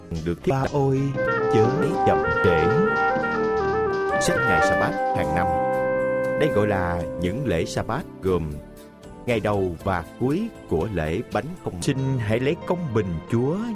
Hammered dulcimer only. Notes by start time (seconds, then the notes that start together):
1.39 G3 C4 D#4 G4
1.89 G3 C4 D#4 G4
2.38 G3 A#3 D4 G4
2.89 G3 A#3 D4 G4
3.40 G3 A#3 D#4 G4
3.89 G3 A#3 D#4 G4
4.38 G3 C4 D#4 G4
4.88 G3 C4 D#4 G4
5.10 G3 C4
5.15 D#4 G4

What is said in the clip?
được ba ôi. Chớ chậm trễ. Sách ngày sa bát hàng năm. Đây gọi là những lễ sa bát gồm ngày đầu và cuối của lễ bánh không xin hãy lấy công bình chúa